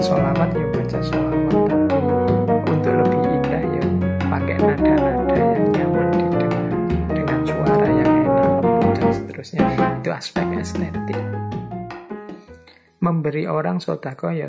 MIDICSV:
0, 0, Header, 1, 5, 480
1, 0, Start_track
1, 0, Tempo, 385109
1, 1401, Time_signature, 4, 2, 24, 8
1, 17949, End_track
2, 0, Start_track
2, 0, Title_t, "Grand piano"
2, 0, Program_c, 0, 0
2, 198, Note_on_c, 0, 52, 80
2, 200, Note_on_c, 0, 64, 78
2, 204, Note_on_c, 0, 76, 78
2, 592, Note_off_c, 0, 52, 0
2, 594, Note_off_c, 0, 64, 0
2, 596, Note_off_c, 0, 76, 0
2, 679, Note_on_c, 0, 58, 71
2, 679, Note_on_c, 0, 70, 73
2, 683, Note_on_c, 0, 73, 71
2, 1073, Note_off_c, 0, 58, 0
2, 1073, Note_off_c, 0, 70, 0
2, 1076, Note_off_c, 0, 73, 0
2, 1160, Note_on_c, 0, 51, 83
2, 1165, Note_on_c, 0, 63, 74
2, 1169, Note_on_c, 0, 75, 74
2, 1357, Note_off_c, 0, 51, 0
2, 1360, Note_off_c, 0, 63, 0
2, 1362, Note_off_c, 0, 75, 0
2, 1396, Note_on_c, 0, 51, 74
2, 1402, Note_on_c, 0, 63, 75
2, 1406, Note_on_c, 0, 75, 74
2, 1595, Note_off_c, 0, 51, 0
2, 1599, Note_off_c, 0, 63, 0
2, 1600, Note_off_c, 0, 75, 0
2, 1639, Note_on_c, 0, 51, 91
2, 1646, Note_on_c, 0, 63, 87
2, 1650, Note_on_c, 0, 75, 81
2, 2033, Note_off_c, 0, 51, 0
2, 2037, Note_off_c, 0, 63, 0
2, 2040, Note_off_c, 0, 75, 0
2, 2123, Note_on_c, 0, 54, 75
2, 2129, Note_on_c, 0, 70, 69
2, 2131, Note_on_c, 0, 66, 71
2, 2516, Note_off_c, 0, 54, 0
2, 2519, Note_off_c, 0, 70, 0
2, 2520, Note_off_c, 0, 66, 0
2, 2596, Note_on_c, 0, 54, 78
2, 2597, Note_on_c, 0, 66, 69
2, 2603, Note_on_c, 0, 70, 73
2, 2991, Note_off_c, 0, 54, 0
2, 2992, Note_off_c, 0, 66, 0
2, 2996, Note_off_c, 0, 70, 0
2, 3083, Note_on_c, 0, 51, 79
2, 3092, Note_on_c, 0, 63, 79
2, 3096, Note_on_c, 0, 75, 81
2, 3476, Note_off_c, 0, 51, 0
2, 3481, Note_off_c, 0, 63, 0
2, 3483, Note_off_c, 0, 75, 0
2, 3556, Note_on_c, 0, 54, 79
2, 3559, Note_on_c, 0, 66, 80
2, 3560, Note_on_c, 0, 68, 74
2, 3951, Note_off_c, 0, 54, 0
2, 3953, Note_off_c, 0, 66, 0
2, 3954, Note_off_c, 0, 68, 0
2, 4037, Note_on_c, 0, 49, 78
2, 4041, Note_on_c, 0, 61, 77
2, 4042, Note_on_c, 0, 73, 82
2, 4432, Note_off_c, 0, 49, 0
2, 4434, Note_off_c, 0, 61, 0
2, 4435, Note_off_c, 0, 73, 0
2, 4523, Note_on_c, 0, 53, 65
2, 4525, Note_on_c, 0, 65, 68
2, 4525, Note_on_c, 0, 68, 74
2, 4916, Note_off_c, 0, 53, 0
2, 4917, Note_off_c, 0, 65, 0
2, 4917, Note_off_c, 0, 68, 0
2, 4999, Note_on_c, 0, 49, 85
2, 5004, Note_on_c, 0, 61, 79
2, 5008, Note_on_c, 0, 73, 80
2, 5196, Note_off_c, 0, 49, 0
2, 5199, Note_off_c, 0, 61, 0
2, 5201, Note_off_c, 0, 73, 0
2, 5245, Note_on_c, 0, 49, 74
2, 5249, Note_on_c, 0, 61, 79
2, 5256, Note_on_c, 0, 73, 72
2, 5440, Note_off_c, 0, 49, 0
2, 5442, Note_off_c, 0, 61, 0
2, 5446, Note_off_c, 0, 73, 0
2, 5484, Note_on_c, 0, 49, 86
2, 5488, Note_on_c, 0, 61, 86
2, 5490, Note_on_c, 0, 73, 88
2, 5876, Note_off_c, 0, 49, 0
2, 5878, Note_off_c, 0, 61, 0
2, 5879, Note_off_c, 0, 73, 0
2, 5963, Note_on_c, 0, 54, 66
2, 5966, Note_on_c, 0, 65, 74
2, 5970, Note_on_c, 0, 66, 68
2, 6355, Note_off_c, 0, 54, 0
2, 6357, Note_off_c, 0, 65, 0
2, 6359, Note_off_c, 0, 66, 0
2, 6449, Note_on_c, 0, 54, 73
2, 6457, Note_on_c, 0, 65, 74
2, 6458, Note_on_c, 0, 66, 70
2, 6839, Note_off_c, 0, 54, 0
2, 6843, Note_off_c, 0, 65, 0
2, 6844, Note_off_c, 0, 66, 0
2, 6927, Note_on_c, 0, 51, 80
2, 6930, Note_on_c, 0, 63, 84
2, 6933, Note_on_c, 0, 75, 86
2, 7317, Note_off_c, 0, 51, 0
2, 7319, Note_off_c, 0, 63, 0
2, 7321, Note_off_c, 0, 75, 0
2, 7402, Note_on_c, 0, 56, 81
2, 7408, Note_on_c, 0, 68, 69
2, 7410, Note_on_c, 0, 71, 77
2, 7794, Note_off_c, 0, 56, 0
2, 7798, Note_off_c, 0, 68, 0
2, 7799, Note_off_c, 0, 71, 0
2, 7887, Note_on_c, 0, 50, 86
2, 7889, Note_on_c, 0, 62, 83
2, 7894, Note_on_c, 0, 74, 86
2, 8277, Note_off_c, 0, 50, 0
2, 8278, Note_off_c, 0, 62, 0
2, 8281, Note_off_c, 0, 74, 0
2, 8366, Note_on_c, 0, 53, 80
2, 8369, Note_on_c, 0, 65, 74
2, 8373, Note_on_c, 0, 68, 70
2, 8756, Note_off_c, 0, 53, 0
2, 8758, Note_off_c, 0, 65, 0
2, 8760, Note_off_c, 0, 68, 0
2, 8841, Note_on_c, 0, 51, 79
2, 8846, Note_on_c, 0, 63, 80
2, 8851, Note_on_c, 0, 75, 83
2, 9036, Note_off_c, 0, 51, 0
2, 9040, Note_off_c, 0, 63, 0
2, 9042, Note_off_c, 0, 75, 0
2, 9077, Note_on_c, 0, 63, 78
2, 9078, Note_on_c, 0, 51, 72
2, 9083, Note_on_c, 0, 75, 75
2, 9274, Note_off_c, 0, 63, 0
2, 9275, Note_off_c, 0, 51, 0
2, 9278, Note_off_c, 0, 75, 0
2, 9320, Note_on_c, 0, 51, 88
2, 9324, Note_on_c, 0, 63, 83
2, 9325, Note_on_c, 0, 75, 89
2, 9712, Note_off_c, 0, 51, 0
2, 9715, Note_off_c, 0, 63, 0
2, 9715, Note_off_c, 0, 75, 0
2, 9798, Note_on_c, 0, 54, 74
2, 9798, Note_on_c, 0, 66, 74
2, 9806, Note_on_c, 0, 70, 78
2, 10191, Note_off_c, 0, 54, 0
2, 10191, Note_off_c, 0, 66, 0
2, 10196, Note_off_c, 0, 70, 0
2, 10274, Note_on_c, 0, 54, 72
2, 10276, Note_on_c, 0, 66, 71
2, 10279, Note_on_c, 0, 70, 72
2, 10669, Note_off_c, 0, 54, 0
2, 10669, Note_off_c, 0, 66, 0
2, 10671, Note_off_c, 0, 70, 0
2, 10751, Note_on_c, 0, 53, 89
2, 10754, Note_on_c, 0, 65, 83
2, 10756, Note_on_c, 0, 77, 76
2, 10950, Note_off_c, 0, 53, 0
2, 10952, Note_off_c, 0, 65, 0
2, 10953, Note_off_c, 0, 77, 0
2, 10988, Note_on_c, 0, 61, 86
2, 10990, Note_on_c, 0, 65, 91
2, 10993, Note_on_c, 0, 67, 89
2, 11145, Note_off_c, 0, 61, 0
2, 11146, Note_off_c, 0, 65, 0
2, 11148, Note_off_c, 0, 67, 0
2, 11233, Note_on_c, 0, 67, 93
2, 11235, Note_on_c, 0, 65, 90
2, 11236, Note_on_c, 0, 61, 90
2, 11388, Note_off_c, 0, 67, 0
2, 11389, Note_off_c, 0, 65, 0
2, 11390, Note_off_c, 0, 61, 0
2, 11946, Note_on_c, 0, 64, 88
2, 11951, Note_on_c, 0, 60, 103
2, 11952, Note_on_c, 0, 68, 95
2, 12104, Note_off_c, 0, 64, 0
2, 12106, Note_off_c, 0, 60, 0
2, 12107, Note_off_c, 0, 68, 0
2, 12188, Note_on_c, 0, 60, 87
2, 12190, Note_on_c, 0, 64, 92
2, 12191, Note_on_c, 0, 68, 94
2, 12344, Note_off_c, 0, 60, 0
2, 12346, Note_off_c, 0, 64, 0
2, 12346, Note_off_c, 0, 68, 0
2, 12918, Note_on_c, 0, 53, 69
2, 12919, Note_on_c, 0, 65, 78
2, 13113, Note_off_c, 0, 53, 0
2, 13114, Note_off_c, 0, 65, 0
2, 13152, Note_on_c, 0, 56, 72
2, 13156, Note_on_c, 0, 68, 72
2, 13547, Note_off_c, 0, 56, 0
2, 13549, Note_off_c, 0, 68, 0
2, 13639, Note_on_c, 0, 68, 69
2, 13642, Note_on_c, 0, 80, 67
2, 13834, Note_off_c, 0, 68, 0
2, 13836, Note_off_c, 0, 80, 0
2, 13875, Note_on_c, 0, 59, 72
2, 13880, Note_on_c, 0, 71, 74
2, 14072, Note_off_c, 0, 59, 0
2, 14075, Note_off_c, 0, 71, 0
2, 14118, Note_on_c, 0, 68, 73
2, 14126, Note_on_c, 0, 80, 73
2, 14510, Note_off_c, 0, 68, 0
2, 14515, Note_off_c, 0, 80, 0
2, 14593, Note_on_c, 0, 65, 71
2, 14598, Note_on_c, 0, 77, 67
2, 14987, Note_off_c, 0, 65, 0
2, 14990, Note_off_c, 0, 77, 0
2, 15082, Note_on_c, 0, 56, 85
2, 15087, Note_on_c, 0, 68, 89
2, 15472, Note_off_c, 0, 56, 0
2, 15476, Note_off_c, 0, 68, 0
2, 15554, Note_on_c, 0, 59, 72
2, 15556, Note_on_c, 0, 71, 70
2, 15948, Note_off_c, 0, 59, 0
2, 15949, Note_off_c, 0, 71, 0
2, 16042, Note_on_c, 0, 68, 69
2, 16050, Note_on_c, 0, 80, 68
2, 16236, Note_off_c, 0, 68, 0
2, 16241, Note_off_c, 0, 80, 0
2, 16275, Note_on_c, 0, 62, 74
2, 16277, Note_on_c, 0, 74, 67
2, 16669, Note_off_c, 0, 62, 0
2, 16670, Note_off_c, 0, 74, 0
2, 17949, End_track
3, 0, Start_track
3, 0, Title_t, "Trombone"
3, 0, Program_c, 1, 57
3, 0, Note_on_c, 1, 54, 85
3, 873, Note_off_c, 1, 54, 0
3, 1892, Note_on_c, 1, 56, 98
3, 2110, Note_off_c, 1, 56, 0
3, 2118, Note_on_c, 1, 63, 90
3, 2342, Note_off_c, 1, 63, 0
3, 2356, Note_on_c, 1, 61, 90
3, 2509, Note_on_c, 1, 59, 99
3, 2528, Note_off_c, 1, 61, 0
3, 3075, Note_off_c, 1, 59, 0
3, 3084, Note_on_c, 1, 58, 91
3, 3192, Note_off_c, 1, 58, 0
3, 3314, Note_on_c, 1, 59, 92
3, 4947, Note_off_c, 1, 59, 0
3, 5739, Note_on_c, 1, 56, 93
3, 5843, Note_off_c, 1, 56, 0
3, 5984, Note_on_c, 1, 63, 102
3, 6217, Note_on_c, 1, 61, 104
3, 6236, Note_off_c, 1, 63, 0
3, 6365, Note_on_c, 1, 59, 90
3, 6384, Note_off_c, 1, 61, 0
3, 6522, Note_off_c, 1, 59, 0
3, 6533, Note_on_c, 1, 61, 90
3, 6675, Note_off_c, 1, 61, 0
3, 6694, Note_on_c, 1, 58, 90
3, 6943, Note_on_c, 1, 56, 87
3, 6962, Note_off_c, 1, 58, 0
3, 7178, Note_on_c, 1, 53, 88
3, 7197, Note_off_c, 1, 56, 0
3, 8608, Note_off_c, 1, 53, 0
3, 9546, Note_on_c, 1, 56, 102
3, 9785, Note_on_c, 1, 63, 90
3, 9804, Note_off_c, 1, 56, 0
3, 10025, Note_off_c, 1, 63, 0
3, 10033, Note_on_c, 1, 63, 105
3, 10258, Note_off_c, 1, 63, 0
3, 10281, Note_on_c, 1, 61, 104
3, 10725, Note_off_c, 1, 61, 0
3, 10754, Note_on_c, 1, 58, 98
3, 10978, Note_off_c, 1, 58, 0
3, 11008, Note_on_c, 1, 58, 88
3, 11120, Note_off_c, 1, 58, 0
3, 11239, Note_on_c, 1, 58, 95
3, 11353, Note_off_c, 1, 58, 0
3, 11966, Note_on_c, 1, 60, 88
3, 12078, Note_off_c, 1, 60, 0
3, 12208, Note_on_c, 1, 60, 94
3, 12320, Note_off_c, 1, 60, 0
3, 17949, End_track
4, 0, Start_track
4, 0, Title_t, "Upright bass"
4, 0, Program_c, 2, 32
4, 197, Note_on_c, 2, 34, 96
4, 869, Note_off_c, 2, 34, 0
4, 911, Note_on_c, 2, 35, 81
4, 2042, Note_off_c, 2, 35, 0
4, 2112, Note_on_c, 2, 42, 97
4, 2787, Note_off_c, 2, 42, 0
4, 2834, Note_on_c, 2, 44, 86
4, 3964, Note_off_c, 2, 44, 0
4, 4033, Note_on_c, 2, 37, 99
4, 4483, Note_off_c, 2, 37, 0
4, 4512, Note_on_c, 2, 41, 70
4, 4739, Note_off_c, 2, 41, 0
4, 4752, Note_on_c, 2, 42, 94
4, 5882, Note_off_c, 2, 42, 0
4, 5952, Note_on_c, 2, 37, 97
4, 6626, Note_off_c, 2, 37, 0
4, 6670, Note_on_c, 2, 41, 90
4, 7800, Note_off_c, 2, 41, 0
4, 7871, Note_on_c, 2, 34, 96
4, 8321, Note_off_c, 2, 34, 0
4, 8358, Note_on_c, 2, 38, 74
4, 8581, Note_off_c, 2, 38, 0
4, 8594, Note_on_c, 2, 39, 91
4, 9722, Note_off_c, 2, 39, 0
4, 9783, Note_on_c, 2, 34, 96
4, 10460, Note_off_c, 2, 34, 0
4, 10505, Note_on_c, 2, 31, 82
4, 10956, Note_off_c, 2, 31, 0
4, 10985, Note_on_c, 2, 31, 99
4, 11169, Note_off_c, 2, 31, 0
4, 11225, Note_on_c, 2, 31, 86
4, 11409, Note_off_c, 2, 31, 0
4, 11943, Note_on_c, 2, 36, 91
4, 12127, Note_off_c, 2, 36, 0
4, 12187, Note_on_c, 2, 36, 88
4, 12370, Note_off_c, 2, 36, 0
4, 12910, Note_on_c, 2, 41, 91
4, 13583, Note_off_c, 2, 41, 0
4, 13635, Note_on_c, 2, 44, 94
4, 14305, Note_off_c, 2, 44, 0
4, 14351, Note_on_c, 2, 34, 89
4, 14777, Note_off_c, 2, 34, 0
4, 15548, Note_on_c, 2, 40, 97
4, 16222, Note_off_c, 2, 40, 0
4, 16271, Note_on_c, 2, 40, 85
4, 16697, Note_off_c, 2, 40, 0
4, 17949, End_track
5, 0, Start_track
5, 0, Title_t, "Drums"
5, 208, Note_on_c, 9, 63, 34
5, 208, Note_on_c, 9, 64, 75
5, 333, Note_off_c, 9, 63, 0
5, 333, Note_off_c, 9, 64, 0
5, 443, Note_on_c, 9, 60, 71
5, 445, Note_on_c, 9, 63, 32
5, 445, Note_on_c, 9, 64, 64
5, 567, Note_off_c, 9, 60, 0
5, 570, Note_off_c, 9, 63, 0
5, 570, Note_off_c, 9, 64, 0
5, 682, Note_on_c, 9, 60, 33
5, 686, Note_on_c, 9, 63, 34
5, 807, Note_off_c, 9, 60, 0
5, 811, Note_off_c, 9, 63, 0
5, 923, Note_on_c, 9, 60, 33
5, 923, Note_on_c, 9, 61, 79
5, 1047, Note_off_c, 9, 60, 0
5, 1047, Note_off_c, 9, 61, 0
5, 1160, Note_on_c, 9, 60, 34
5, 1166, Note_on_c, 9, 63, 84
5, 1284, Note_off_c, 9, 60, 0
5, 1290, Note_off_c, 9, 63, 0
5, 1405, Note_on_c, 9, 60, 68
5, 1412, Note_on_c, 9, 63, 33
5, 1529, Note_off_c, 9, 60, 0
5, 1537, Note_off_c, 9, 63, 0
5, 1644, Note_on_c, 9, 60, 33
5, 1650, Note_on_c, 9, 63, 35
5, 1769, Note_off_c, 9, 60, 0
5, 1775, Note_off_c, 9, 63, 0
5, 1877, Note_on_c, 9, 60, 55
5, 1891, Note_on_c, 9, 63, 93
5, 2001, Note_off_c, 9, 60, 0
5, 2016, Note_off_c, 9, 63, 0
5, 2366, Note_on_c, 9, 60, 63
5, 2371, Note_on_c, 9, 63, 32
5, 2491, Note_off_c, 9, 60, 0
5, 2496, Note_off_c, 9, 63, 0
5, 2603, Note_on_c, 9, 60, 32
5, 2615, Note_on_c, 9, 63, 32
5, 2728, Note_off_c, 9, 60, 0
5, 2739, Note_off_c, 9, 63, 0
5, 2844, Note_on_c, 9, 60, 34
5, 2844, Note_on_c, 9, 61, 80
5, 2848, Note_on_c, 9, 63, 72
5, 2968, Note_off_c, 9, 60, 0
5, 2968, Note_off_c, 9, 61, 0
5, 2972, Note_off_c, 9, 63, 0
5, 3085, Note_on_c, 9, 60, 34
5, 3086, Note_on_c, 9, 63, 73
5, 3210, Note_off_c, 9, 60, 0
5, 3211, Note_off_c, 9, 63, 0
5, 3323, Note_on_c, 9, 63, 33
5, 3326, Note_on_c, 9, 60, 64
5, 3448, Note_off_c, 9, 63, 0
5, 3451, Note_off_c, 9, 60, 0
5, 3562, Note_on_c, 9, 63, 32
5, 3564, Note_on_c, 9, 60, 33
5, 3687, Note_off_c, 9, 63, 0
5, 3689, Note_off_c, 9, 60, 0
5, 3803, Note_on_c, 9, 63, 93
5, 3805, Note_on_c, 9, 60, 60
5, 3928, Note_off_c, 9, 63, 0
5, 3930, Note_off_c, 9, 60, 0
5, 4042, Note_on_c, 9, 63, 34
5, 4042, Note_on_c, 9, 64, 74
5, 4167, Note_off_c, 9, 63, 0
5, 4167, Note_off_c, 9, 64, 0
5, 4283, Note_on_c, 9, 63, 29
5, 4287, Note_on_c, 9, 60, 68
5, 4407, Note_off_c, 9, 63, 0
5, 4412, Note_off_c, 9, 60, 0
5, 4522, Note_on_c, 9, 60, 33
5, 4523, Note_on_c, 9, 63, 32
5, 4647, Note_off_c, 9, 60, 0
5, 4647, Note_off_c, 9, 63, 0
5, 4763, Note_on_c, 9, 60, 32
5, 4763, Note_on_c, 9, 61, 79
5, 4767, Note_on_c, 9, 63, 34
5, 4887, Note_off_c, 9, 60, 0
5, 4887, Note_off_c, 9, 61, 0
5, 4891, Note_off_c, 9, 63, 0
5, 4997, Note_on_c, 9, 63, 77
5, 5005, Note_on_c, 9, 60, 35
5, 5121, Note_off_c, 9, 63, 0
5, 5130, Note_off_c, 9, 60, 0
5, 5241, Note_on_c, 9, 63, 34
5, 5242, Note_on_c, 9, 60, 65
5, 5365, Note_off_c, 9, 63, 0
5, 5366, Note_off_c, 9, 60, 0
5, 5480, Note_on_c, 9, 60, 35
5, 5489, Note_on_c, 9, 63, 33
5, 5604, Note_off_c, 9, 60, 0
5, 5613, Note_off_c, 9, 63, 0
5, 5722, Note_on_c, 9, 63, 98
5, 5724, Note_on_c, 9, 60, 61
5, 5847, Note_off_c, 9, 63, 0
5, 5848, Note_off_c, 9, 60, 0
5, 6203, Note_on_c, 9, 60, 67
5, 6206, Note_on_c, 9, 63, 30
5, 6327, Note_off_c, 9, 60, 0
5, 6331, Note_off_c, 9, 63, 0
5, 6446, Note_on_c, 9, 60, 35
5, 6449, Note_on_c, 9, 63, 33
5, 6570, Note_off_c, 9, 60, 0
5, 6573, Note_off_c, 9, 63, 0
5, 6682, Note_on_c, 9, 60, 33
5, 6682, Note_on_c, 9, 61, 78
5, 6685, Note_on_c, 9, 63, 74
5, 6807, Note_off_c, 9, 60, 0
5, 6807, Note_off_c, 9, 61, 0
5, 6810, Note_off_c, 9, 63, 0
5, 6919, Note_on_c, 9, 60, 34
5, 6928, Note_on_c, 9, 63, 78
5, 7044, Note_off_c, 9, 60, 0
5, 7053, Note_off_c, 9, 63, 0
5, 7157, Note_on_c, 9, 60, 70
5, 7168, Note_on_c, 9, 63, 36
5, 7282, Note_off_c, 9, 60, 0
5, 7293, Note_off_c, 9, 63, 0
5, 7398, Note_on_c, 9, 60, 32
5, 7406, Note_on_c, 9, 63, 35
5, 7523, Note_off_c, 9, 60, 0
5, 7531, Note_off_c, 9, 63, 0
5, 7639, Note_on_c, 9, 60, 60
5, 7648, Note_on_c, 9, 63, 88
5, 7763, Note_off_c, 9, 60, 0
5, 7772, Note_off_c, 9, 63, 0
5, 7890, Note_on_c, 9, 63, 33
5, 7890, Note_on_c, 9, 64, 86
5, 8014, Note_off_c, 9, 63, 0
5, 8014, Note_off_c, 9, 64, 0
5, 8118, Note_on_c, 9, 60, 68
5, 8130, Note_on_c, 9, 63, 30
5, 8130, Note_on_c, 9, 64, 69
5, 8242, Note_off_c, 9, 60, 0
5, 8255, Note_off_c, 9, 63, 0
5, 8255, Note_off_c, 9, 64, 0
5, 8367, Note_on_c, 9, 60, 34
5, 8369, Note_on_c, 9, 63, 33
5, 8491, Note_off_c, 9, 60, 0
5, 8493, Note_off_c, 9, 63, 0
5, 8602, Note_on_c, 9, 60, 32
5, 8602, Note_on_c, 9, 61, 75
5, 8726, Note_off_c, 9, 60, 0
5, 8726, Note_off_c, 9, 61, 0
5, 8842, Note_on_c, 9, 60, 35
5, 8847, Note_on_c, 9, 63, 71
5, 8966, Note_off_c, 9, 60, 0
5, 8971, Note_off_c, 9, 63, 0
5, 9071, Note_on_c, 9, 60, 67
5, 9196, Note_off_c, 9, 60, 0
5, 9313, Note_on_c, 9, 60, 37
5, 9323, Note_on_c, 9, 63, 33
5, 9438, Note_off_c, 9, 60, 0
5, 9448, Note_off_c, 9, 63, 0
5, 9553, Note_on_c, 9, 60, 60
5, 9564, Note_on_c, 9, 63, 91
5, 9678, Note_off_c, 9, 60, 0
5, 9689, Note_off_c, 9, 63, 0
5, 10036, Note_on_c, 9, 60, 71
5, 10039, Note_on_c, 9, 63, 30
5, 10160, Note_off_c, 9, 60, 0
5, 10163, Note_off_c, 9, 63, 0
5, 10270, Note_on_c, 9, 60, 31
5, 10278, Note_on_c, 9, 63, 31
5, 10395, Note_off_c, 9, 60, 0
5, 10402, Note_off_c, 9, 63, 0
5, 10511, Note_on_c, 9, 60, 33
5, 10511, Note_on_c, 9, 61, 85
5, 10519, Note_on_c, 9, 63, 76
5, 10636, Note_off_c, 9, 60, 0
5, 10636, Note_off_c, 9, 61, 0
5, 10643, Note_off_c, 9, 63, 0
5, 10750, Note_on_c, 9, 63, 69
5, 10752, Note_on_c, 9, 60, 36
5, 10874, Note_off_c, 9, 63, 0
5, 10876, Note_off_c, 9, 60, 0
5, 10987, Note_on_c, 9, 60, 99
5, 10991, Note_on_c, 9, 63, 92
5, 11112, Note_off_c, 9, 60, 0
5, 11116, Note_off_c, 9, 63, 0
5, 11235, Note_on_c, 9, 60, 91
5, 11240, Note_on_c, 9, 63, 89
5, 11359, Note_off_c, 9, 60, 0
5, 11364, Note_off_c, 9, 63, 0
5, 11957, Note_on_c, 9, 60, 100
5, 11960, Note_on_c, 9, 63, 86
5, 12081, Note_off_c, 9, 60, 0
5, 12084, Note_off_c, 9, 63, 0
5, 12192, Note_on_c, 9, 60, 94
5, 12199, Note_on_c, 9, 63, 97
5, 12316, Note_off_c, 9, 60, 0
5, 12323, Note_off_c, 9, 63, 0
5, 12914, Note_on_c, 9, 60, 69
5, 12920, Note_on_c, 9, 63, 36
5, 13039, Note_off_c, 9, 60, 0
5, 13045, Note_off_c, 9, 63, 0
5, 13162, Note_on_c, 9, 60, 34
5, 13164, Note_on_c, 9, 63, 33
5, 13286, Note_off_c, 9, 60, 0
5, 13289, Note_off_c, 9, 63, 0
5, 13399, Note_on_c, 9, 60, 55
5, 13405, Note_on_c, 9, 63, 92
5, 13524, Note_off_c, 9, 60, 0
5, 13529, Note_off_c, 9, 63, 0
5, 13875, Note_on_c, 9, 60, 70
5, 13890, Note_on_c, 9, 63, 28
5, 14000, Note_off_c, 9, 60, 0
5, 14015, Note_off_c, 9, 63, 0
5, 14123, Note_on_c, 9, 60, 33
5, 14126, Note_on_c, 9, 63, 35
5, 14248, Note_off_c, 9, 60, 0
5, 14251, Note_off_c, 9, 63, 0
5, 14359, Note_on_c, 9, 60, 32
5, 14359, Note_on_c, 9, 61, 76
5, 14364, Note_on_c, 9, 63, 72
5, 14483, Note_off_c, 9, 60, 0
5, 14483, Note_off_c, 9, 61, 0
5, 14488, Note_off_c, 9, 63, 0
5, 14599, Note_on_c, 9, 60, 33
5, 14599, Note_on_c, 9, 63, 78
5, 14724, Note_off_c, 9, 60, 0
5, 14724, Note_off_c, 9, 63, 0
5, 14839, Note_on_c, 9, 60, 70
5, 14849, Note_on_c, 9, 63, 35
5, 14963, Note_off_c, 9, 60, 0
5, 14974, Note_off_c, 9, 63, 0
5, 15073, Note_on_c, 9, 60, 30
5, 15086, Note_on_c, 9, 63, 32
5, 15198, Note_off_c, 9, 60, 0
5, 15211, Note_off_c, 9, 63, 0
5, 15318, Note_on_c, 9, 60, 55
5, 15324, Note_on_c, 9, 63, 84
5, 15442, Note_off_c, 9, 60, 0
5, 15449, Note_off_c, 9, 63, 0
5, 15800, Note_on_c, 9, 60, 66
5, 15807, Note_on_c, 9, 63, 28
5, 15925, Note_off_c, 9, 60, 0
5, 15931, Note_off_c, 9, 63, 0
5, 16034, Note_on_c, 9, 60, 31
5, 16042, Note_on_c, 9, 63, 29
5, 16158, Note_off_c, 9, 60, 0
5, 16166, Note_off_c, 9, 63, 0
5, 16271, Note_on_c, 9, 60, 32
5, 16271, Note_on_c, 9, 61, 78
5, 16280, Note_on_c, 9, 63, 33
5, 16396, Note_off_c, 9, 60, 0
5, 16396, Note_off_c, 9, 61, 0
5, 16405, Note_off_c, 9, 63, 0
5, 16509, Note_on_c, 9, 60, 34
5, 16518, Note_on_c, 9, 63, 77
5, 16633, Note_off_c, 9, 60, 0
5, 16643, Note_off_c, 9, 63, 0
5, 17949, End_track
0, 0, End_of_file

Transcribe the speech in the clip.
sholawat ya baca sholawat, tapi untuk lebih indah ya pakai nada-nada yang nyaman didengar, dengan suara yang enak, lembut, dan seterusnya. Itu aspek estetik. Memberi orang sodako ya